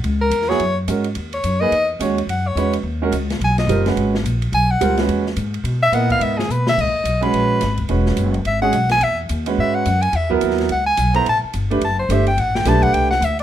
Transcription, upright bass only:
0.04 0.30 C#2 medium
0.30 0.58 E2 medium
0.60 0.87 F#2 medium
0.88 1.15 G#2 medium
1.16 1.43 D#2 medium
1.44 1.70 F#2 medium
1.71 1.99 E2 medium
1.99 2.26 D#2 medium
2.27 2.55 F#2 medium
2.56 2.83 E2 medium
2.83 3.11 D#2 medium
3.12 3.39 C#2 medium
3.40 3.66 B1 medium
3.67 3.95 F#1 medium
3.96 4.23 G#1 medium
4.24 4.51 A#1 medium
4.52 4.80 B1 medium
4.81 5.07 C#2 loud
5.08 5.35 E2 medium
5.37 5.63 G#2 medium
5.64 5.91 B2 medium
5.92 6.19 A#2 medium
6.19 6.47 G#2 medium
6.48 6.76 B2 medium
6.78 6.93 C#2 medium
6.94 muted upright bass stroke soft
7.04 7.31 B1 medium
7.33 7.60 A#1 medium
7.62 7.88 G#1 medium
7.89 8.16 E1 medium
8.17 8.44 F#1 medium
8.45 8.72 G#1 medium
8.73 9.00 B1 medium
9.01 9.28 E2 medium
9.30 9.56 D#2 medium
9.58 9.85 G#2 medium
9.86 10.12 F#2 loud
10.13 10.40 E2 medium
10.42 10.69 D#2 loud
10.70 10.97 C#2 medium
10.98 11.25 B1 medium
11.26 11.41 A1 medium
11.44 muted upright bass stroke soft
11.54 11.81 G1 medium
11.81 12.08 F#1 medium
12.09 12.36 G1 medium
12.37 12.64 A1 medium
12.65 12.92 B1 medium
12.93 13.20 C2 medium
13.21 13.43 D2 loud

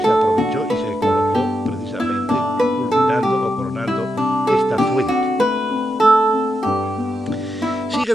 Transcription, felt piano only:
0.00 0.38 D3 medium
0.00 0.05 A3 soft
0.05 0.69 A3 soft
0.38 1.01 D3 soft
0.70 1.02 A3 soft
1.01 2.90 G2 medium
1.35 1.97 B3 soft
1.65 2.29 D3 soft
1.98 2.60 B3 soft
2.31 2.92 D3 medium
2.62 2.93 B3 soft
2.95 3.56 C3 medium
3.25 3.86 G3 medium
3.57 4.15 C3 soft
3.87 4.47 G3 medium
4.17 4.76 C3 soft
4.49 4.78 G3 soft
4.79 6.60 D3 medium
5.08 5.68 C4 medium
5.38 6.01 A3 soft
5.70 6.31 C4 medium
6.02 6.62 A3 soft
6.33 6.63 C4 medium
6.65 8.04 G2 medium
6.97 7.59 B3 soft
7.27 8.04 D3 soft
7.61 8.04 B3 soft
7.93 8.04 D4 soft

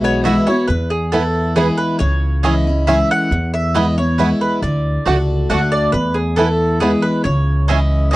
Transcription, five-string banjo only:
0.00 0.24 E4 medium
0.04 0.65 B3 medium
0.25 0.46 E4 medium
0.47 0.69 E4 medium
1.13 1.23 B3 medium
1.13 1.23 E4 medium
1.57 1.67 B3 medium
1.57 1.67 E4 medium
2.45 2.54 C#4 medium
2.45 2.54 E4 medium
2.88 2.98 C#4 medium
2.88 2.98 E4 medium
3.75 3.85 B3 medium
3.75 3.86 E4 medium
4.20 4.29 B3 medium
4.20 4.29 E4 medium
5.07 5.17 A3 soft
5.07 5.17 D4 medium
5.07 5.17 F#4 medium
5.51 5.60 A3 medium
5.51 5.61 D4 medium
5.51 5.61 F#4 medium
6.39 6.48 B3 medium
6.39 6.48 E4 medium
6.82 6.92 B3 medium
6.82 6.92 E4 medium
7.70 7.80 C#4 medium
7.70 7.80 E4 medium

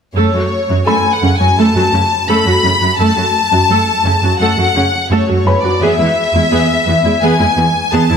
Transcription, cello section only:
0.16 0.23 F#2 soft
0.34 0.41 F#2 soft
0.69 0.76 F#2 soft
0.86 0.94 F#2 soft
1.22 1.29 F#2 soft
1.40 1.47 F#2 soft
1.57 1.64 F#2 soft
1.75 1.82 F#2 soft
1.93 2.00 F#2 soft
2.28 2.35 F#2 soft
2.46 2.53 F#2 soft
2.63 2.70 F#2 soft
2.81 2.88 F#2 soft
2.99 3.06 F#2 soft
3.16 3.23 F#2 soft
3.52 3.59 F#2 soft
3.69 3.76 F#2 soft
4.05 4.12 F#2 soft
4.22 4.29 F#2 soft
4.40 4.47 F#2 soft
4.57 4.64 F#2 soft
4.74 4.82 F#2 soft
5.09 5.17 F#2 soft
5.28 5.35 F#2 soft
5.45 5.52 F#2 soft
5.63 5.70 F#2 soft
5.81 5.88 E2 soft
5.98 6.05 E2 soft
6.34 6.41 E2 soft
6.51 6.58 E2 soft
6.87 6.94 E2 soft
7.04 7.11 E2 soft
7.22 7.29 E2 medium
7.40 7.47 E2 soft
7.58 7.65 E2 soft
7.94 8.01 E2 medium
8.11 8.17 E2 soft

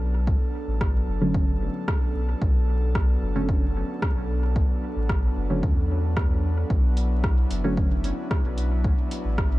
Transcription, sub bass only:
0.00 0.35 B1 loud
0.68 1.02 A1 medium
1.08 1.69 F#1 medium
2.15 2.35 B1 medium
2.42 3.17 B1 loud
3.22 3.84 F#1 medium
4.16 4.64 B1 loud
4.96 5.31 A1 medium
5.36 5.62 F#1 medium
5.63 6.65 E2 medium
6.70 7.45 B1 loud
7.51 8.12 F#1 medium
8.44 8.92 B1 loud
9.25 9.58 A1 medium

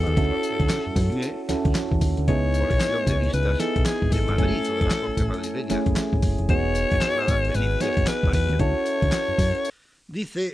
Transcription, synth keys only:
0.00 0.20 B3 medium
0.00 0.20 D#4 medium
0.00 0.17 F#4 medium
0.00 0.20 G#4 medium
0.17 1.01 C#4 medium
0.17 1.01 E4 medium
0.17 1.01 F#4 medium
0.17 1.02 A4 medium
1.49 2.13 C#4 medium
1.49 2.14 E4 medium
1.49 2.14 F#4 medium
1.49 2.14 A4 medium
2.28 3.12 B3 medium
2.28 3.12 D#4 medium
2.28 3.12 E4 medium
2.28 3.13 G#4 medium
3.59 4.24 B3 medium
3.59 4.24 D#4 medium
3.59 4.24 E4 medium
3.59 4.25 G#4 medium
4.38 5.22 A3 medium
4.38 5.22 C#4 medium
4.38 5.23 E4 medium
4.38 5.23 G#5 medium
5.70 6.35 A3 medium
5.70 6.35 C#4 medium
5.70 6.35 E4 medium
5.70 6.35 G#4 medium
6.49 7.33 B3 medium
6.49 7.33 D#4 medium
6.49 7.33 F#4 medium
6.49 7.34 G#4 medium
7.81 8.45 B3 medium
7.81 8.45 D#4 medium
7.81 8.46 F#4 medium
7.81 8.46 G#4 medium
8.59 9.43 C#4 medium
8.59 9.44 E4 medium
8.59 9.44 F#4 medium
8.59 9.44 A4 medium

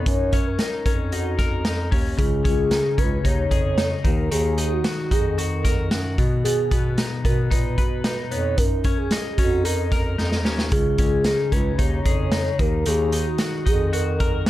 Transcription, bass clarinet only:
0.06 0.56 F#2 loud
0.86 1.62 F2 medium
1.66 1.88 F2 medium
1.92 2.15 D#2 medium
2.19 2.41 C#2 medium
2.45 2.79 C#2 loud
2.98 3.26 C#2 medium
3.25 3.53 D#2 medium
3.51 3.97 F2 medium
4.05 4.27 D#2 medium
4.31 4.81 D#2 loud
5.11 5.87 F2 medium
5.91 6.14 F#2 medium
6.18 6.63 B2 medium
6.71 7.05 B2 loud
7.25 7.48 B2 medium
7.51 7.74 A#2 medium
7.78 8.23 B2 medium
8.31 8.54 F2 medium
8.58 9.08 F#2 medium
9.38 10.15 F2 medium
10.18 10.47 F2 loud
10.45 10.68 D#2 medium
10.72 10.95 C#2 medium
10.99 11.33 C#2 loud
11.52 11.80 C#2 medium
11.79 12.07 D#2 medium
12.05 12.51 F2 medium
12.59 12.82 D#2 medium
12.86 13.37 D#2 loud
13.67 14.43 F2 medium

